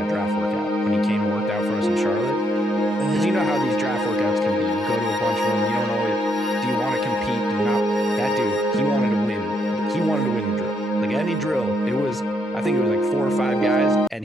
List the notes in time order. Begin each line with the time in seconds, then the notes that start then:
Already playing: G#3 D#4 A#4 C5 D#5 G5 A#5
1.71 G#5
1.83 F4
2.78 D#4
7.60 G#4
8.74 G#3
11.02 G#3
12.65 F4
13.37 G5
13.61 D#4 D#5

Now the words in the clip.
a draft workout when he came and worked out for us in Charlotte. Because Mhm. you know how these draft workouts can be. You go to a bunch of them. You don't always. Do you want to compete? Do you not? That dude, he wanted to win. He wanted to win the drill. Like any drill, it was. I think it was like four or five guys, and